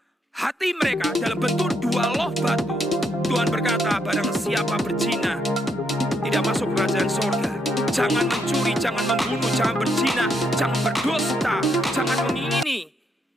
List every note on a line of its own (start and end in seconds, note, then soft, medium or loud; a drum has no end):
0.82 0.97 D#3 medium
0.82 0.97 G3 medium
0.82 0.97 F4 medium
0.82 0.87 F4 medium
0.82 0.97 A#4 medium
0.82 kick loud
0.82 closed hi-hat medium
0.93 1.01 G4 loud
1.04 1.20 D#3 medium
1.04 1.20 G3 medium
1.04 1.12 D#4 medium
1.04 1.20 F4 medium
1.04 1.20 A#4 medium
1.04 closed hi-hat medium
1.15 1.20 F4 loud
1.15 closed hi-hat medium
1.26 1.42 D#3 medium
1.26 1.42 G3 medium
1.26 1.42 F4 medium
1.26 1.42 A#4 medium
1.26 kick loud
1.26 closed hi-hat medium
1.37 1.45 F4 loud
1.48 1.56 D#3 medium
1.48 1.56 G3 medium
1.48 1.56 F4 medium
1.48 1.56 A#4 medium
1.48 closed hi-hat medium
1.59 1.67 D#3 medium
1.59 1.67 G3 medium
1.59 1.62 F4 loud
1.59 1.67 F4 medium
1.59 1.67 A#4 medium
1.59 closed hi-hat medium
1.70 1.78 D#3 medium
1.70 1.78 G3 medium
1.70 1.78 F4 medium
1.70 1.76 F4 medium
1.70 1.78 A#4 medium
1.70 kick loud
1.70 closed hi-hat medium
1.81 1.97 D#3 medium
1.81 1.97 G3 medium
1.81 1.97 F4 medium
1.81 1.97 A#4 medium
1.92 closed hi-hat medium
2.03 2.11 F5 loud
2.03 closed hi-hat medium
2.14 2.30 D#3 medium
2.14 2.30 G3 medium
2.14 2.30 F4 medium
2.14 2.30 A#4 medium
2.14 kick loud
2.14 closed hi-hat medium
2.25 2.29 G4 medium
2.36 2.52 D#3 medium
2.36 2.52 G3 medium
2.36 2.40 D#4 medium
2.36 2.52 F4 medium
2.36 2.52 A#4 medium
2.36 closed hi-hat medium
2.47 2.51 C4 medium
2.47 closed hi-hat medium
2.58 2.74 D#3 medium
2.58 2.74 G3 medium
2.58 2.74 F4 medium
2.58 2.64 F4 medium
2.58 2.74 C5 medium
2.58 kick loud
2.58 closed hi-hat medium
2.69 2.78 G4 loud
2.80 2.96 D#3 medium
2.80 2.96 G3 medium
2.80 2.89 D#4 medium
2.80 2.96 F4 medium
2.80 2.96 C5 medium
2.80 closed hi-hat medium
2.91 2.97 F4 loud
2.91 closed hi-hat medium
3.02 3.18 D#3 medium
3.02 3.18 G3 medium
3.02 3.18 F4 medium
3.02 3.18 C5 medium
3.02 kick loud
3.02 closed hi-hat medium
3.14 3.22 F4 loud
3.24 3.32 D#3 medium
3.24 3.32 G3 medium
3.24 3.32 F4 medium
3.24 3.33 F4 medium
3.24 3.32 C5 medium
3.24 kick medium
3.24 closed hi-hat medium
3.36 3.43 D#3 medium
3.36 3.43 G3 medium
3.36 3.43 F4 medium
3.36 3.39 F4 medium
3.36 3.43 C5 medium
3.36 closed hi-hat medium
3.47 3.54 D#3 medium
3.47 3.54 G3 medium
3.47 3.54 F4 medium
3.47 3.52 F4 medium
3.47 3.54 C5 medium
3.47 kick loud
3.47 closed hi-hat medium
3.57 3.73 D#3 medium
3.57 3.73 G3 medium
3.57 3.73 F4 medium
3.57 3.73 C5 medium
3.69 closed hi-hat medium
3.80 3.88 F5 loud
3.80 closed hi-hat medium
3.91 4.06 D#3 medium
3.91 4.06 G3 medium
3.91 4.06 F4 medium
3.91 4.06 C5 medium
3.91 kick loud
3.91 closed hi-hat medium
4.02 4.05 G4 medium
4.13 4.28 D#3 medium
4.13 4.28 G3 medium
4.13 4.16 D#4 medium
4.13 4.28 F4 medium
4.13 4.28 C5 medium
4.13 closed hi-hat medium
4.24 4.27 C4 medium
4.24 closed hi-hat medium
4.35 4.50 C#3 medium
4.35 4.50 G#3 medium
4.35 4.50 F4 medium
4.35 4.40 F4 medium
4.35 4.50 A#4 medium
4.35 kick loud
4.35 closed hi-hat medium
4.46 4.54 G#4 loud
4.57 4.72 C#3 medium
4.57 4.73 G#3 medium
4.57 4.65 D#4 medium
4.57 4.73 F4 medium
4.57 4.73 A#4 medium
4.57 closed hi-hat medium
4.68 4.73 F4 loud
4.68 closed hi-hat medium
4.79 4.95 C#3 medium
4.79 4.95 G#3 medium
4.79 4.95 F4 medium
4.79 4.95 A#4 medium
4.79 kick loud
4.79 closed hi-hat medium
4.90 4.98 F4 loud
5.01 5.09 C#3 medium
5.01 5.09 G#3 medium
5.01 5.09 F4 loud
5.01 5.09 F4 medium
5.01 5.09 A#4 medium
5.01 closed hi-hat medium
5.12 5.20 C#3 medium
5.12 5.20 G#3 medium
5.12 5.15 F4 loud
5.12 5.20 F4 medium
5.12 5.20 A#4 medium
5.12 closed hi-hat medium
5.23 5.31 C#3 medium
5.23 5.31 G#3 medium
5.23 5.29 F4 medium
5.23 5.31 F4 medium
5.23 5.31 A#4 medium
5.23 kick loud
5.23 closed hi-hat medium
5.34 5.50 C#3 medium
5.34 5.50 G#3 medium
5.34 5.50 F4 medium
5.34 5.50 A#4 medium
5.45 closed hi-hat medium
5.56 5.64 F5 loud
5.56 closed hi-hat medium
5.67 5.83 C#3 medium
5.67 5.83 G#3 medium
5.67 5.83 F4 medium
5.67 5.83 A#4 medium
5.67 kick loud
5.67 closed hi-hat medium
5.78 5.82 G#4 medium
5.89 6.05 C#3 medium
5.89 6.05 G#3 medium
5.89 5.93 D#4 medium
5.89 6.05 F4 medium
5.89 6.05 A#4 medium
5.89 closed hi-hat medium
6.00 6.04 C4 medium
6.00 closed hi-hat medium
6.11 6.27 C#3 medium
6.11 6.27 G#3 medium
6.11 6.17 F4 medium
6.11 6.27 G4 medium
6.11 6.27 A#4 medium
6.11 kick loud
6.11 closed hi-hat medium
6.22 6.31 G#4 loud
6.33 6.49 C#3 medium
6.33 6.49 G#3 medium
6.33 6.42 D#4 medium
6.33 6.49 G4 medium
6.33 6.49 A#4 medium
6.33 closed hi-hat medium
6.44 6.50 F4 loud
6.44 closed hi-hat medium
6.55 6.71 C#3 medium
6.55 6.71 G#3 medium
6.55 6.71 G4 medium
6.55 6.71 A#4 medium
6.55 kick loud
6.55 closed hi-hat medium
6.67 6.75 F4 loud
6.77 6.85 C#3 medium
6.77 6.85 G#3 medium
6.77 6.86 F4 medium
6.77 6.85 G4 medium
6.77 6.85 A#4 medium
6.77 kick medium
6.77 closed hi-hat medium
6.88 6.96 C#3 medium
6.88 6.96 G#3 medium
6.88 6.92 F4 loud
6.88 6.96 G4 medium
6.88 6.96 A#4 medium
6.88 closed hi-hat medium
7.00 7.07 C#3 medium
7.00 7.07 G#3 medium
7.00 7.05 F4 medium
7.00 7.07 G4 medium
7.00 7.07 A#4 medium
7.00 kick loud
7.00 closed hi-hat medium
7.11 7.26 C#3 medium
7.11 7.26 G#3 medium
7.11 7.26 G4 medium
7.11 7.26 A#4 medium
7.22 closed hi-hat medium
7.33 7.41 F5 loud
7.33 closed hi-hat medium
7.44 7.59 C#3 medium
7.44 7.59 G#3 medium
7.44 7.59 G4 medium
7.44 7.59 A#4 medium
7.44 kick loud
7.44 closed hi-hat medium
7.55 7.58 G#4 medium
7.66 7.81 C#3 medium
7.66 7.81 G#3 medium
7.66 7.69 D#4 medium
7.66 7.81 G4 medium
7.66 7.81 A#4 medium
7.66 closed hi-hat medium
7.77 7.80 C4 medium
7.77 closed hi-hat medium
7.88 8.03 C3 medium
7.88 8.03 G#3 medium
7.88 7.93 F4 medium
7.88 8.03 F4 medium
7.88 8.03 C5 medium
7.88 kick loud
7.88 closed hi-hat medium
7.99 8.07 G#4 loud
8.10 8.25 C3 medium
8.10 8.25 G#3 medium
8.10 8.18 D#4 medium
8.10 8.25 F4 medium
8.10 8.25 C5 medium
8.10 open hi-hat medium
8.21 8.26 F4 loud
8.21 closed hi-hat medium
8.32 8.47 C3 medium
8.32 8.47 G#3 medium
8.32 8.47 F4 medium
8.32 8.47 C5 medium
8.32 kick loud
8.32 clap loud
8.32 closed hi-hat medium
8.43 8.51 F4 loud
8.54 8.62 C3 medium
8.54 8.62 G#3 medium
8.54 8.62 F4 medium
8.54 8.59 F4 medium
8.54 8.62 C5 medium
8.54 open hi-hat loud
8.65 8.73 C3 medium
8.65 8.73 G#3 medium
8.65 8.73 F4 medium
8.65 8.68 F4 loud
8.65 8.73 C5 medium
8.65 closed hi-hat medium
8.76 8.84 C3 medium
8.76 8.84 G#3 medium
8.76 8.84 F4 medium
8.76 8.82 F4 medium
8.76 8.84 C5 medium
8.76 kick loud
8.76 closed hi-hat medium
8.87 9.03 C3 medium
8.87 9.03 G#3 medium
8.87 9.03 F4 medium
8.87 9.03 C5 medium
8.98 open hi-hat medium
9.09 9.17 F5 loud
9.09 closed hi-hat medium
9.20 9.36 C3 medium
9.20 9.36 G#3 medium
9.20 9.36 F4 medium
9.20 9.36 C5 medium
9.20 kick loud
9.20 clap loud
9.20 closed hi-hat medium
9.31 9.34 G#4 medium
9.42 9.58 C3 medium
9.42 9.58 G#3 medium
9.42 9.46 D#4 medium
9.42 9.58 F4 medium
9.42 9.58 C5 medium
9.42 open hi-hat loud
9.53 9.57 C4 medium
9.53 closed hi-hat medium
9.64 9.80 C3 medium
9.64 9.80 G#3 medium
9.64 9.70 F4 medium
9.64 9.80 F4 medium
9.64 9.80 A#4 medium
9.64 kick loud
9.64 closed hi-hat medium
9.75 9.83 G#4 loud
9.86 10.02 C3 medium
9.86 10.02 G#3 medium
9.86 9.95 D#4 medium
9.86 10.02 F4 medium
9.86 10.02 A#4 medium
9.86 open hi-hat loud
9.97 10.03 F4 loud
9.97 closed hi-hat medium
10.08 10.24 C3 medium
10.08 10.24 G#3 medium
10.08 10.24 F4 medium
10.08 10.24 A#4 medium
10.08 kick loud
10.08 clap loud
10.08 closed hi-hat medium
10.20 10.28 F4 loud
10.30 10.38 C3 medium
10.30 10.38 G#3 medium
10.30 10.38 F4 medium
10.30 10.36 F4 medium
10.30 10.38 A#4 medium
10.30 kick medium
10.30 open hi-hat medium
10.41 10.49 C3 medium
10.41 10.49 G#3 medium
10.41 10.45 F4 loud
10.41 10.49 F4 medium
10.41 10.49 A#4 medium
10.41 closed hi-hat medium
10.53 10.60 C3 medium
10.53 10.60 G#3 medium
10.53 10.60 F4 medium
10.53 10.58 F4 medium
10.53 10.60 A#4 medium
10.53 kick loud
10.53 closed hi-hat medium
10.64 10.79 C3 medium
10.64 10.79 G#3 medium
10.64 10.79 F4 medium
10.64 10.79 A#4 medium
10.75 open hi-hat medium
10.86 10.94 F5 loud
10.86 closed hi-hat medium
10.97 11.12 C3 medium
10.97 11.12 G#3 medium
10.97 11.12 F4 medium
10.97 11.12 A#4 medium
10.97 kick loud
10.97 clap loud
10.97 closed hi-hat medium
11.08 11.11 G#4 medium
11.19 11.34 C3 medium
11.19 11.34 G#3 medium
11.19 11.22 D#4 medium
11.19 11.34 F4 medium
11.19 11.34 A#4 medium
11.19 open hi-hat medium
11.30 11.33 C4 medium
11.30 closed hi-hat medium
11.41 11.56 C#3 medium
11.41 11.56 A#3 medium
11.41 11.46 F4 medium
11.41 11.56 G4 medium
11.41 11.56 C#5 medium
11.41 kick loud
11.41 closed hi-hat medium
11.52 11.60 G4 loud
11.63 11.78 C#3 medium
11.63 11.78 A#3 medium
11.63 11.71 D#4 medium
11.63 11.78 G4 medium
11.63 11.78 C#5 medium
11.63 open hi-hat medium
11.74 11.79 F4 loud
11.74 closed hi-hat medium
11.85 12.00 C#3 medium
11.85 12.00 A#3 medium
11.85 12.00 G4 medium
11.85 12.00 C#5 medium
11.85 kick loud
11.85 clap loud
11.85 closed hi-hat medium
11.96 12.04 F4 loud
12.07 12.15 C#3 medium
12.07 12.15 A#3 medium
12.07 12.12 F4 medium
12.07 12.15 G4 medium
12.07 12.15 C#5 medium
12.07 open hi-hat medium
12.18 12.26 C#3 medium
12.18 12.26 A#3 medium
12.18 12.21 F4 loud
12.18 12.26 G4 medium
12.18 12.26 C#5 medium
12.18 closed hi-hat medium
12.29 12.37 C#3 medium
12.29 12.37 A#3 medium
12.29 12.34 F4 medium
12.29 12.37 G4 medium
12.29 12.37 C#5 medium
12.29 kick loud
12.29 closed hi-hat medium
12.40 12.55 C#3 medium
12.40 12.56 A#3 medium
12.40 12.56 G4 medium
12.40 12.55 C#5 medium
12.51 open hi-hat medium